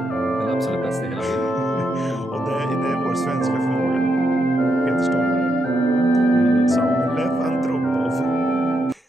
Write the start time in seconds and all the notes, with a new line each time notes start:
Already playing: A2 C4 F5 A5
0.11 F2 A2 D5 F5
0.29 A2
0.47 C3 C5
0.66 F3
0.83 C3 G4
1.01 A2
1.17 F2 A2 A4 C6
1.37 A2
1.54 C3
1.75 F3
1.93 C3
2.13 A2
2.32 F2 A2 C4 D5 A5
2.52 C3
2.70 F3 G5
2.88 A3
3.05 F3 F5
3.23 C3
3.40 C2 A2 C5 A5
3.60 C3
3.78 F3 G5
3.98 A3
4.18 F3 F5
4.38 C3
4.57 F2 B2 D5 F5
4.77 D3
4.93 F3
5.11 G3
5.29 F3
5.46 D3
5.64 F2 B2 B3 D5 G5
5.81 D3
5.99 F3
6.16 G3
6.33 F3
6.51 D3
6.69 E2 G2 C4 E5
6.88 C3
7.06 E3 D5
7.25 G3
7.45 E3 C5
7.63 C3
7.83 E2 G2 A#4 G5
8.02 C3
8.22 E3 A4
8.42 G3
8.62 E3
8.82 C3